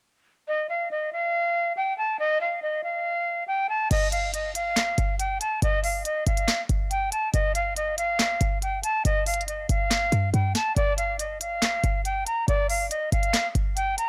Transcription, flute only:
0.48 D#5
0.69 F5
0.91 D#5
1.13 F5
1.77 G5
1.98 A5
2.19 D#5
2.41 F5
2.62 D#5
2.84 F5
3.48 G5
3.69 A5
3.91 D#5
4.12 F5
4.34 D#5
4.55 F5
5.19 G5
5.41 A5
5.63 D#5
5.84 F5
6.05 D#5
6.27 F5
6.91 G5
7.12 A5
7.33 D#5
7.55 F5
7.76 D#5
7.98 F5
8.63 G5
8.83 A5
9.05 D#5
9.27 F5
9.48 D#5
9.70 F5
10.34 G5
10.55 A5
10.76 D5
10.98 F5
11.19 D#5
11.41 F5
12.05 G5
12.27 A#5
12.48 D5
12.70 F5
12.91 D#5
13.12 F5
13.76 G5
13.98 A#5

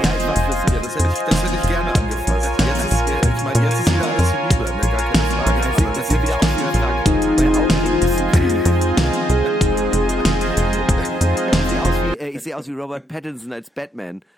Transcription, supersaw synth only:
Already playing: F4 C5 D#5 G#5
1.95 C#5
7.06 C5 D#5

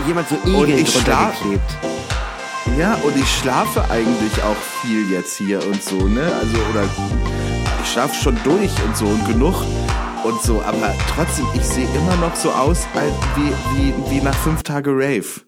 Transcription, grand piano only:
0.43 F3 A#3 D4 G4
1.82 E3 A#3 C4 G4
2.65 E3 A#3 C4 G4
4.05 E3 A#3 C4 G4
6.28 F3 A#3 D4 G4
7.10 F3 A#3 D4 G4
8.49 F3 A#3 D4 G4
9.33 F3 A#3 D4 G4
10.72 E3 A#3 C4 G4
11.55 E3 A#3 C4 G4
12.95 E3 A#3 C4 G4
13.77 E3 A#3 C4 G4

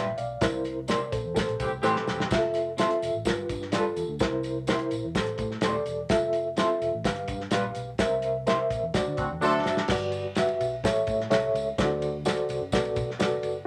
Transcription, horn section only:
1.60 E3 C4 G4
1.82 E3 C4 G4
9.17 D3 C4 F#4
9.41 F#3 D4 A4

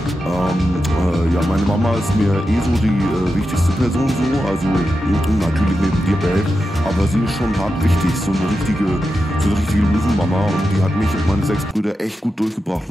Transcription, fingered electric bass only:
Already playing: C2
0.33 A#1
0.59 D#2
0.86 muted fingered electric bass stroke
1.00 D#2
1.40 C2
1.67 G2
2.08 G2
2.47 D#2
2.73 C3
3.14 C2
3.55 F2
3.80 C2
4.07 muted fingered electric bass stroke
4.21 C2
4.59 A#1
4.87 D#2
5.14 muted fingered electric bass stroke
5.27 D#2
5.68 C2
5.93 G2
6.35 G2
6.73 D#2
7.00 C3
7.41 C2
7.80 F2
8.07 C2
8.34 muted fingered electric bass stroke
8.48 C2
8.88 A#1
9.14 D#2
9.40 muted fingered electric bass stroke
9.55 D#2
9.94 C2
10.21 G2
10.63 G2
11.01 D#2
11.27 C3

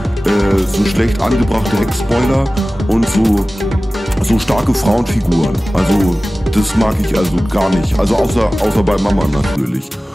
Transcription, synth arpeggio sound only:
0.17 G4
0.28 G3
0.51 G#3
0.74 G4
0.85 G3
1.08 G#3
1.31 G4
1.42 G3
1.54 G#3
1.65 G3
1.77 G#3
1.88 G4
2.00 G3
2.23 G#3
2.46 G4
2.57 G3
2.80 G#3
3.03 G4
3.14 G3
3.37 G#3
3.60 G4
3.71 G3
3.94 G#3
4.17 G4
4.29 G3
4.52 G#3
4.75 G4
4.86 G3
5.09 G#3
5.32 G4
5.43 G3
5.66 G#3
5.89 G4
6.00 G3
6.23 G#3
6.46 G4
6.58 G3
6.81 G#3
7.04 G4
7.15 G3
7.38 G#3
7.61 G4
7.72 G3
7.95 G#3
8.18 G4
8.29 G3
8.52 D#4
8.75 G3
8.87 G#3
9.10 G3
9.21 G3
9.33 G#3
9.44 G#3

